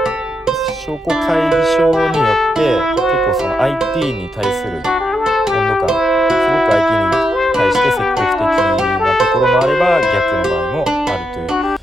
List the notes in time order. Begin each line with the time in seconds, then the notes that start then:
Already playing: A4
0.06 G4
0.47 C5
0.68 G4
1.10 D4 E4
1.52 B4
1.93 E4 G4
2.14 G4 A4
2.56 E4
2.77 E4
2.97 F#4 C5
3.39 E4 G4
3.81 C5
4.02 G4
4.43 B3
4.84 D4 F#4
5.00 G4
5.13 A4
5.26 C5
5.47 G4
5.88 E4 C5
6.30 F#4
6.71 E4
7.12 G4
7.34 C5
7.54 D4 B4
7.75 B3 B4
7.97 G4
8.17 D4 F#4
8.38 E4
8.58 C5
8.78 G4
9.00 A4
9.20 C5
9.41 B4
9.61 F#4 C5
10.03 E4
10.44 G4
10.86 D4
11.07 B3
11.49 D4 F#4
11.63 G4